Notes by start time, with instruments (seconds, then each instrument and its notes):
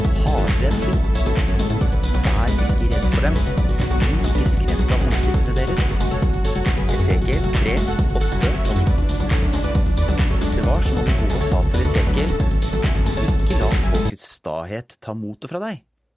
Already playing: ambient pad C#3 A3 B3 E4
0.05 synth arpeggio sound F#3, supersaw synth C#5 E5, kick, closed hi-hat, tambourine
0.16 analog synth bass A1, supersaw synth A4, open hi-hat, tambourine
0.27 analog synth bass A1, supersaw synth A4, kick, open hi-hat, tambourine
0.38 analog synth bass A1, synth arpeggio sound F#3, supersaw synth A4, closed hi-hat, tambourine
0.49 synth arpeggio sound F#3, supersaw synth A4 C#5, kick, clap, closed hi-hat, tambourine
0.60 analog synth bass A1, synth arpeggio sound F#2, supersaw synth A4, closed hi-hat, tambourine
0.71 analog synth bass A1, synth arpeggio sound G#3, supersaw synth A4, open hi-hat, tambourine
0.82 analog synth bass A1, supersaw synth C#5 E5, closed hi-hat, tambourine
0.93 synth arpeggio sound F#3, supersaw synth A4, kick, closed hi-hat, tambourine
1.04 analog synth bass A1, supersaw synth A4, closed hi-hat, tambourine
1.15 analog synth bass B1, supersaw synth C#5 E5, open hi-hat, tambourine
1.26 analog synth bass A1, synth arpeggio sound F#3, supersaw synth A4, closed hi-hat, tambourine
1.37 synth arpeggio sound F#3, supersaw synth A4, kick, clap, closed hi-hat, tambourine
1.48 analog synth bass A1, synth arpeggio sound F#2, supersaw synth A4 C#5, closed hi-hat, tambourine
1.59 analog synth bass A1, synth arpeggio sound G#3, supersaw synth A4, open hi-hat, tambourine
1.70 analog synth bass A2, supersaw synth A4, closed hi-hat, tambourine
1.81 ambient pad D3 F#3 F#4, synth arpeggio sound F#3, supersaw synth D5 F#5, kick, closed hi-hat, tambourine
1.92 analog synth bass B1, supersaw synth B4, closed hi-hat, tambourine
2.03 analog synth bass B1, supersaw synth B4, open hi-hat, tambourine
2.14 analog synth bass B1, synth arpeggio sound F#3, supersaw synth B4, closed hi-hat, tambourine
2.25 synth arpeggio sound F#3, supersaw synth C#5 E5, kick, clap, closed hi-hat, tambourine
2.36 analog synth bass B1, synth arpeggio sound F#2, supersaw synth B4, closed hi-hat, tambourine
2.47 analog synth bass B1, synth arpeggio sound G#3, supersaw synth B4, open hi-hat, tambourine
2.58 analog synth bass B1, supersaw synth D5 F#5, closed hi-hat, tambourine
2.69 synth arpeggio sound F#3, supersaw synth B4, kick, closed hi-hat, tambourine
2.80 analog synth bass B1, supersaw synth B4, closed hi-hat, tambourine
2.91 analog synth bass C#2, supersaw synth D5 F#5, open hi-hat, tambourine
3.02 analog synth bass B1, synth arpeggio sound F#3, supersaw synth B4, closed hi-hat, tambourine
3.13 synth arpeggio sound F#3, supersaw synth B4, kick, clap, closed hi-hat, tambourine
3.24 analog synth bass B1, synth arpeggio sound F#2, supersaw synth C#5 E5, closed hi-hat, tambourine
3.35 analog synth bass B1, synth arpeggio sound G#3, supersaw synth B4, open hi-hat, tambourine
3.47 analog synth bass F#1, supersaw synth B4, closed hi-hat, tambourine
3.58 synth arpeggio sound F#3, supersaw synth B4 D5, kick, closed hi-hat, tambourine
3.69 analog synth bass B1, supersaw synth F#4, open hi-hat, tambourine
3.80 analog synth bass B1, supersaw synth F#4, kick, clap, open hi-hat, tambourine
3.91 analog synth bass B1, synth arpeggio sound F#3, supersaw synth F#4, closed hi-hat, tambourine
4.02 synth arpeggio sound F#3, supersaw synth A4 C#5, kick, clap, closed hi-hat, tambourine
4.13 analog synth bass B1, synth arpeggio sound F#2, supersaw synth F#4, closed hi-hat, tambourine
4.24 analog synth bass B1, synth arpeggio sound G#3, supersaw synth F#4, open hi-hat, tambourine
4.35 analog synth bass B1, supersaw synth D4 B4, closed hi-hat, tambourine
4.46 synth arpeggio sound F#3, supersaw synth F#4, kick, closed hi-hat, tambourine
4.57 analog synth bass B1, supersaw synth F#4, closed hi-hat, tambourine
4.68 analog synth bass C#2, supersaw synth B3 G#4, open hi-hat, tambourine
4.79 analog synth bass B1, synth arpeggio sound F#3, supersaw synth F#4, closed hi-hat, tambourine
4.90 synth arpeggio sound F#3, supersaw synth F#4, kick, clap, closed hi-hat, tambourine
5.01 analog synth bass B1, synth arpeggio sound F#2, supersaw synth B3 G#4, closed hi-hat, tambourine
5.12 analog synth bass B1, synth arpeggio sound G#3, supersaw synth F#4, clap, open hi-hat, tambourine
5.23 analog synth bass B1, supersaw synth F#4, closed hi-hat, tambourine
5.34 ambient pad C#3 F#3 A3, synth arpeggio sound F#3, supersaw synth A4 C#5, kick, closed hi-hat, tambourine
5.45 analog synth bass F#1, supersaw synth F#4, closed hi-hat, tambourine
5.56 analog synth bass F#1, supersaw synth F#4, open hi-hat, tambourine
5.67 analog synth bass F#1, synth arpeggio sound F#3, supersaw synth F#4, closed hi-hat, tambourine
5.78 synth arpeggio sound F#3, supersaw synth G#4 B4, kick, clap, closed hi-hat, tambourine
5.89 analog synth bass F#1, synth arpeggio sound F#2, supersaw synth F#4, closed hi-hat, tambourine
6.00 analog synth bass F#1, synth arpeggio sound G#3, supersaw synth F#4, open hi-hat, tambourine
6.11 analog synth bass F#1, supersaw synth A4 C#5, closed hi-hat, tambourine
6.22 synth arpeggio sound F#3, supersaw synth F#4, kick, closed hi-hat, tambourine
6.33 analog synth bass F#1, supersaw synth F#4, closed hi-hat, tambourine
6.44 analog synth bass G#1, supersaw synth A4 C#5, open hi-hat, tambourine
6.55 analog synth bass F#1, synth arpeggio sound F#3, supersaw synth F#4, closed hi-hat, tambourine
6.66 synth arpeggio sound F#3, supersaw synth F#4, kick, clap, closed hi-hat, tambourine
6.77 analog synth bass F#1, synth arpeggio sound F#2, supersaw synth G#4 B4, closed hi-hat, tambourine
6.88 analog synth bass F#1, synth arpeggio sound G#3, supersaw synth F#4, open hi-hat, tambourine
6.99 analog synth bass F#2, supersaw synth F#4, closed hi-hat, tambourine
7.11 synth arpeggio sound F#3, ambient pad E4, supersaw synth A4 F#5, kick, closed hi-hat, tambourine
7.21 analog synth bass F#1, supersaw synth F#4, open hi-hat, tambourine
7.33 analog synth bass F#1, supersaw synth F#4, kick, open hi-hat, tambourine
7.44 analog synth bass F#1, synth arpeggio sound F#3, supersaw synth F#4, closed hi-hat, tambourine
7.55 synth arpeggio sound F#3, supersaw synth C#5 E5, kick, clap, closed hi-hat
7.66 analog synth bass F#1, synth arpeggio sound F#2, supersaw synth F#4, closed hi-hat, tambourine
7.77 analog synth bass F#1, synth arpeggio sound G#3, supersaw synth F#4, open hi-hat, tambourine
7.88 analog synth bass F#1, supersaw synth A4 F#5, closed hi-hat, tambourine
7.99 synth arpeggio sound F#3, supersaw synth F#4, kick, closed hi-hat, tambourine
8.10 analog synth bass F#1, supersaw synth F#4, closed hi-hat, tambourine
8.21 analog synth bass G#1, supersaw synth A4 F#5, open hi-hat, tambourine
8.32 analog synth bass F#1, synth arpeggio sound F#3, supersaw synth F#4, closed hi-hat, tambourine
8.43 synth arpeggio sound F#3, supersaw synth F#4, kick, clap, closed hi-hat, tambourine
8.54 analog synth bass F#1, synth arpeggio sound F#2, supersaw synth C#5 E5, closed hi-hat, tambourine
8.65 analog synth bass F#1, synth arpeggio sound G#3, supersaw synth F#4, open hi-hat, tambourine
8.76 analog synth bass F#2, supersaw synth F#4, closed hi-hat, tambourine
8.87 ambient pad D3 A3 B3 F#4, synth arpeggio sound F#3, supersaw synth B4 D5, kick, closed hi-hat, tambourine
8.98 analog synth bass D2, supersaw synth D4, closed hi-hat, tambourine
9.09 analog synth bass D2, supersaw synth D4, open hi-hat, tambourine
9.20 analog synth bass D2, synth arpeggio sound F#3, supersaw synth D4, closed hi-hat, tambourine
9.31 synth arpeggio sound F#3, supersaw synth A4 C#5, kick, clap, closed hi-hat, tambourine
9.42 analog synth bass D2, synth arpeggio sound F#2, supersaw synth D4, closed hi-hat, tambourine
9.53 analog synth bass D2, synth arpeggio sound G#3, supersaw synth D4, open hi-hat, tambourine
9.64 analog synth bass D2, supersaw synth B4 D5, closed hi-hat, tambourine
9.75 synth arpeggio sound F#3, supersaw synth D4, kick, closed hi-hat, tambourine
9.86 analog synth bass D2, supersaw synth D4, closed hi-hat, tambourine
9.97 analog synth bass E2, supersaw synth B4 D5, open hi-hat, tambourine
10.08 analog synth bass D2, synth arpeggio sound F#3, supersaw synth D4, closed hi-hat, tambourine
10.19 synth arpeggio sound F#3, supersaw synth D4, kick, clap, closed hi-hat, tambourine
10.30 analog synth bass D2, synth arpeggio sound F#2, supersaw synth A4 C#5, closed hi-hat, tambourine
10.41 analog synth bass D2, synth arpeggio sound G#3, supersaw synth D4, open hi-hat, tambourine
10.52 analog synth bass D1, supersaw synth D4, closed hi-hat, tambourine
10.63 synth arpeggio sound F#3, supersaw synth D5 F#5, kick, closed hi-hat, tambourine
10.74 analog synth bass D2, supersaw synth A4, open hi-hat, tambourine
10.85 analog synth bass D2, supersaw synth A4, kick, open hi-hat, tambourine
10.96 analog synth bass D2, synth arpeggio sound F#3, supersaw synth A4, closed hi-hat, tambourine
11.07 supersaw synth C#5 E5, kick, clap, closed hi-hat, tambourine
11.18 analog synth bass D2, synth arpeggio sound F#2, supersaw synth A4, closed hi-hat, tambourine
11.29 analog synth bass D2, synth arpeggio sound G#3, supersaw synth A4, open hi-hat, tambourine
11.40 analog synth bass D2, supersaw synth A4 C#5, closed hi-hat, tambourine
11.52 synth arpeggio sound F#3, supersaw synth A4, kick, closed hi-hat, tambourine
11.62 analog synth bass D2, supersaw synth A4, closed hi-hat, tambourine
11.74 analog synth bass E2, supersaw synth D4 B4, open hi-hat, tambourine
11.85 analog synth bass D2, synth arpeggio sound F#2, supersaw synth A4, closed hi-hat, tambourine
11.96 synth arpeggio sound A3, supersaw synth A4, kick, clap, closed hi-hat, tambourine
12.07 analog synth bass D2, synth arpeggio sound F#3, supersaw synth D4 B4, closed hi-hat, tambourine
12.18 analog synth bass D2, synth arpeggio sound C#4, supersaw synth A4, open hi-hat, tambourine
12.29 analog synth bass D1, supersaw synth A4, closed hi-hat, tambourine
12.40 ambient pad C#3 E4, synth arpeggio sound F#3, supersaw synth C#5 A5, kick, closed hi-hat, tambourine
12.51 analog synth bass A1, supersaw synth A4, closed hi-hat, tambourine
12.62 analog synth bass A1, supersaw synth A4, open hi-hat, ride, tambourine
12.73 analog synth bass A1, synth arpeggio sound F#3, supersaw synth A4, closed hi-hat, tambourine
12.84 synth arpeggio sound F#3, supersaw synth E5 G#5, kick, clap, closed hi-hat, tambourine
12.95 analog synth bass A1, synth arpeggio sound F#2, supersaw synth A4, closed hi-hat, tambourine
13.06 analog synth bass A1, synth arpeggio sound G#3, supersaw synth A4, open hi-hat, ride, tambourine
13.17 analog synth bass A1, supersaw synth C#5 A5, closed hi-hat, tambourine
13.28 synth arpeggio sound F#3, supersaw synth A4, kick, closed hi-hat, tambourine
13.39 analog synth bass A1, supersaw synth A4, closed hi-hat, tambourine
13.50 analog synth bass B1, supersaw synth C#5 A5, open hi-hat, ride, tambourine
13.61 analog synth bass A1, synth arpeggio sound F#3, supersaw synth A4, closed hi-hat, tambourine
13.72 synth arpeggio sound F#3, supersaw synth A4, kick, clap, closed hi-hat, tambourine
13.83 analog synth bass A1, synth arpeggio sound F#2, supersaw synth E5 G#5, closed hi-hat, tambourine
13.94 analog synth bass A1, synth arpeggio sound G#3, supersaw synth A4, open hi-hat, ride, tambourine
14.05 analog synth bass A2, supersaw synth A4, closed hi-hat, tambourine